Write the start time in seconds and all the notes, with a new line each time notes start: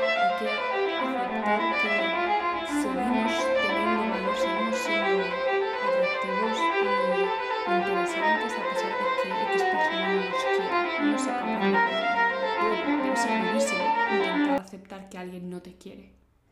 0.04 E5
0.18 F5
0.32 C5
0.47 D5
0.60 B4
0.73 G4
0.88 E4
1.02 C4
1.15 B3
1.30 A3
1.44 G#3
1.60 E4
1.74 D5
1.88 E5
2.01 E4
2.16 F4
2.29 G#4
2.42 F4
2.55 E4
2.71 D4
2.84 C4
2.98 B3
3.12 A3
3.27 E4
3.41 C5
3.57 D5
3.72 E4
3.85 F4
3.98 A3
4.13 B4
4.28 C5
4.44 E4
4.59 C5
4.74 B4
4.88 E4
5.05 G4
5.20 B4
5.33 C5
5.48 G4
5.63 A4
5.76 B4
5.89 C5
6.04 D5
6.16 C5
6.30 B4
6.45 A4
6.59 E4
6.72 G4
6.85 B4
6.99 C5
7.12 G4
7.26 A4
7.40 B4
7.53 A4
7.68 F4
7.82 G4
7.95 F4
8.10 E4
8.22 D#4
8.38 A4
8.51 B4
8.65 C5
8.79 A4
8.93 B4
9.05 C5
9.20 B4
9.33 A4
9.48 G4
9.61 F#4
9.76 D#4
9.90 E4
10.05 G4
10.19 B4
10.33 C5
10.47 G4
10.60 A4
10.72 F4
10.87 E4
11.00 D4
11.14 C4
11.29 B3
11.45 A3
11.59 G3
11.76 A#4
11.89 E5
12.03 F5
12.17 A#4
12.32 C5
12.45 A4
12.58 F4
12.72 E4
12.86 D4
13.00 C4
13.14 A#3
13.26 A3
13.43 A4
13.56 C#5
13.68 D5
13.83 A4
13.96 A#4
14.09 G4
14.22 E4
14.34 D4
14.48 C#4